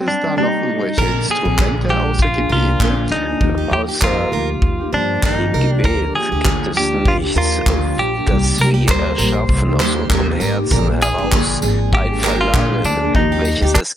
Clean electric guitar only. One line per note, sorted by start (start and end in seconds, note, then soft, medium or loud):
0.00 0.63 C4 medium
0.08 0.36 D4 medium
0.38 1.00 D#4 medium
0.99 1.27 A#4 medium
1.31 1.90 G#4 medium
1.90 2.21 G4 medium
2.22 2.51 F4 medium
2.52 3.14 F4 medium
3.12 3.74 D#4 medium
3.73 3.81 G4 medium
4.04 4.90 F4 medium
4.94 5.25 D4 medium
5.26 5.70 D#4 medium
5.70 5.87 D4 medium
5.85 6.13 A#4 medium
6.15 6.72 G#4 medium
6.77 7.08 G4 medium
7.08 7.16 F4 medium
7.38 8.00 F4 medium
7.99 8.61 G4 medium
8.61 8.69 A#4 medium
8.91 10.38 C5 loud
11.02 11.59 G#4 medium
11.95 12.40 G4 loud
12.41 12.86 F4 medium
12.85 13.15 D4 medium
13.16 13.72 D#4 medium
13.75 13.81 D#4 medium